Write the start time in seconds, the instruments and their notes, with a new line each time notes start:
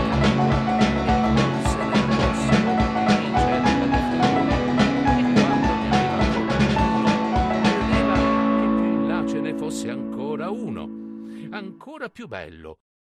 Already playing: steel-string acoustic guitar A2 E3 A3 C#4, upright piano C#5
0.10 upright bass C#2, steel-string acoustic guitar A3 C#4 E4, honky-tonk piano C#5 E5 B5, snare, ride
0.21 upright bass F#1, steel-string acoustic guitar A2 E3 A3 C#4 E4, clean electric guitar F#3, honky-tonk piano C#5 E5 A5, upright piano E5, snare, ride
0.38 steel-string acoustic guitar A3 C#4 E4, honky-tonk piano C#5 E5 A5, upright piano F#5, ride
0.50 upright bass A1, clean electric guitar A2, steel-string acoustic guitar E3 A3 C#4, honky-tonk piano C#5 E5 A5, upright piano E5, kick, ride
0.54 steel-string acoustic guitar E4
0.67 steel-string acoustic guitar C#4 E4, honky-tonk piano C#5 E5 F#5, upright piano F#5, ride
0.71 steel-string acoustic guitar A3
0.79 upright bass C#2, steel-string acoustic guitar A2 E3 A3 C#4 E4, clean electric guitar F#3, honky-tonk piano C#5 E5 A5, upright piano E5, snare, ride
0.95 steel-string acoustic guitar A3 C#4 E4, honky-tonk piano C#5 E5 F#5, upright piano E5, ride
1.07 upright bass A1, steel-string acoustic guitar A2 E3 A3 C#4 E4, honky-tonk piano C#5 E5 A5, upright piano F#5, kick, ride
1.24 upright bass C#2, steel-string acoustic guitar C#4 E4, honky-tonk piano C#5 E5 A5, upright piano E5, ride
1.28 steel-string acoustic guitar A3
1.35 upright bass F#1, steel-string acoustic guitar A2 E3 A3 C#4 E4, clean electric guitar F#3, honky-tonk piano C#5 E5 G#5, upright piano C#5, snare, ride
1.53 steel-string acoustic guitar A3 C#4 E4, honky-tonk piano C#5 E5 A5, ride
1.65 upright bass A1, clean electric guitar A2, steel-string acoustic guitar E3 A3 C#4 E4, honky-tonk piano C#5 E5 A5, kick, ride
1.81 steel-string acoustic guitar A3 C#4 E4, honky-tonk piano C#5 E5 A5, upright piano E5, ride
1.92 upright bass C#2, steel-string acoustic guitar A2 E3 A3 C#4 E4, clean electric guitar F#3, honky-tonk piano C#5 E5 B5, upright piano E5, snare, ride
2.08 steel-string acoustic guitar A3 C#4 E4, upright piano C#5, honky-tonk piano C#5 E5 G#5, snare
2.19 upright bass A1, steel-string acoustic guitar A2 E3 A3 C#4, upright piano C#5, honky-tonk piano C#5 E5 A5, snare
2.23 steel-string acoustic guitar E4, kick, ride
2.37 upright bass C#2, steel-string acoustic guitar A3 C#4 E4, honky-tonk piano C#5 E5 A5, ride
2.49 upright bass F#1, steel-string acoustic guitar A2 E3 A3 C#4 E4, clean electric guitar F#3, honky-tonk piano C#5 E5 F#5, upright piano E5, snare, ride
2.66 steel-string acoustic guitar A3 C#4 E4, honky-tonk piano C#5 E5 A5, upright piano F#5, ride
2.78 upright bass A1, clean electric guitar A2, steel-string acoustic guitar E3 A3 C#4, honky-tonk piano C#5 E5 A5, upright piano E5, kick, ride
2.82 steel-string acoustic guitar E4
2.95 steel-string acoustic guitar A3 C#4 E4, honky-tonk piano C#5 E5 A5, upright piano F#5, ride
3.06 upright bass F#1, steel-string acoustic guitar A2 E3 A3 C#4 E4, clean electric guitar F#3, honky-tonk piano C#5 E5 F#5, upright piano E5, snare, ride
3.24 steel-string acoustic guitar A3 C#4 E4, honky-tonk piano C#5 E5 B5, ride
3.34 upright bass E1, steel-string acoustic guitar E2 B2 E3 G#3 D4 E4, honky-tonk piano B4 E5 G#5, upright piano F#5, kick, ride
3.52 upright bass G#1, steel-string acoustic guitar E3 G#3 D4 E4, honky-tonk piano B4 E5 G#5, upright piano E5, ride
3.64 upright bass D2, steel-string acoustic guitar E2 B2 E3 G#3 D4 E4, clean electric guitar C#3, honky-tonk piano B4 E5 B5, upright piano G#5, snare, ride
3.81 steel-string acoustic guitar E3 G#3 D4 E4, honky-tonk piano B4 E5 G#5, ride
3.92 upright bass E1, clean electric guitar E2 B2, steel-string acoustic guitar E3 G#3 D4 E4, honky-tonk piano B4 E5 G#5, upright piano G#5, kick, ride
4.10 steel-string acoustic guitar E3 G#3 D4 E4, honky-tonk piano B4 E5 G#5, ride
4.20 upright bass G#1, steel-string acoustic guitar E2 B2 E3 G#3 D4 E4, clean electric guitar C#3, honky-tonk piano B4 E5 G#5, upright piano F#5, snare, ride
4.32 upright piano E5 F#5
4.38 steel-string acoustic guitar E3 G#3 D4 E4, honky-tonk piano B4 E5 B5, ride
4.48 upright bass E1, steel-string acoustic guitar E2 B2 E3 G#3 D4 E4, upright piano D5, honky-tonk piano E5, kick, ride
4.52 honky-tonk piano B4 G#5
4.67 upright bass G#1, steel-string acoustic guitar E3 G#3 D4 E4, honky-tonk piano B4 E5 G#5, ride
4.78 upright bass D2, steel-string acoustic guitar E2 B2 E3 G#3 D4, clean electric guitar C#3, honky-tonk piano B4 E5 G#5, upright piano E5, snare, ride
4.82 steel-string acoustic guitar E4
4.96 steel-string acoustic guitar E3 G#3 D4 E4, honky-tonk piano B4 E5 F#5, ride
5.05 upright bass E1, clean electric guitar E2 B2, steel-string acoustic guitar E3 G#3, honky-tonk piano B4 E5 G#5, upright piano G#5, kick, ride
5.10 steel-string acoustic guitar D4 E4
5.24 steel-string acoustic guitar E3 G#3 D4 E4, honky-tonk piano B4 E5 G#5, ride
5.34 upright bass G#1, steel-string acoustic guitar E2 B2 E3 G#3 D4, clean electric guitar C#3, honky-tonk piano B4 E5 G#5, snare, ride
5.38 steel-string acoustic guitar E4
5.50 steel-string acoustic guitar E4, honky-tonk piano B4 E5 B5, upright piano G#5, ride
5.54 steel-string acoustic guitar E3 G#3 D4
5.62 upright bass A1, steel-string acoustic guitar A2 E3, honky-tonk piano C#5 E5 A5, upright piano A5, kick, ride
5.66 steel-string acoustic guitar A3 C#4 E4
5.80 upright bass C#2, steel-string acoustic guitar A3 C#4 E4, honky-tonk piano C#5 E5 A5, ride
5.91 upright bass F#1, steel-string acoustic guitar A2 E3 A3 C#4 E4, clean electric guitar F#3, honky-tonk piano C#5 E5 G#5, upright piano F#5, snare, ride
6.09 steel-string acoustic guitar A3 C#4 E4, honky-tonk piano C#5 E5 A5, ride
6.19 upright bass A1, clean electric guitar A2, steel-string acoustic guitar E3 A3 C#4, honky-tonk piano C#5 E5 A5, upright piano E5, kick, snare
6.24 steel-string acoustic guitar E4
6.31 snare
6.36 steel-string acoustic guitar C#4 E4, honky-tonk piano C#5 E5 B5
6.41 steel-string acoustic guitar A3
6.48 upright bass C#2, steel-string acoustic guitar A2 E3 A3, clean electric guitar F#3, upright piano C#5, honky-tonk piano C#5 E5 G#5, snare
6.52 steel-string acoustic guitar C#4 E4
6.59 snare
6.65 steel-string acoustic guitar C#4 E4, honky-tonk piano C#5 E5 A5, snare
6.69 steel-string acoustic guitar A3
6.76 upright bass A1, steel-string acoustic guitar A2 E3 A3 C#4 E4, honky-tonk piano C#5 E5 A5, upright piano A5, kick, ride
6.94 steel-string acoustic guitar A3 C#4 E4, honky-tonk piano C#5 E5 A5, snare, ride
7.05 upright bass A1, steel-string acoustic guitar A2 E3 A3 C#4 E4, honky-tonk piano C#5 E5 A5, upright piano A5, snare, ride
7.22 steel-string acoustic guitar C#4 E4, honky-tonk piano C#5 E5 A5, ride
7.26 steel-string acoustic guitar A3
7.32 upright bass E2, clean electric guitar A2 F#3, steel-string acoustic guitar E3, honky-tonk piano C#5 E5 B5, upright piano F#5, kick, ride
7.37 steel-string acoustic guitar A3 C#4 E4
7.50 steel-string acoustic guitar E4, honky-tonk piano C#5 E5 G#5, upright piano E5, ride
7.54 steel-string acoustic guitar A3 C#4
7.62 upright bass F#2, steel-string acoustic guitar A2 E3 A3 C#4 E4, honky-tonk piano C#5 E5 F#5, upright piano A5, snare, ride
7.80 steel-string acoustic guitar A3 C#4 E4, honky-tonk piano C#5 E5 A5, kick, ride
7.89 upright bass A1, steel-string acoustic guitar A2 E3, clean electric guitar A3 C#4, honky-tonk piano C#5 E5 A5, upright piano E5, kick, snare
7.94 steel-string acoustic guitar A3, clean electric guitar E4 A4 C#5
7.99 steel-string acoustic guitar C#4 E4
8.12 upright bass A1, steel-string acoustic guitar A2, clean electric guitar A3 C#4, honky-tonk piano C#5 E5, upright piano E5, kick, crash
8.16 steel-string acoustic guitar E3 A3, clean electric guitar E4 A4 C#5, honky-tonk piano A5
8.22 steel-string acoustic guitar C#4 E4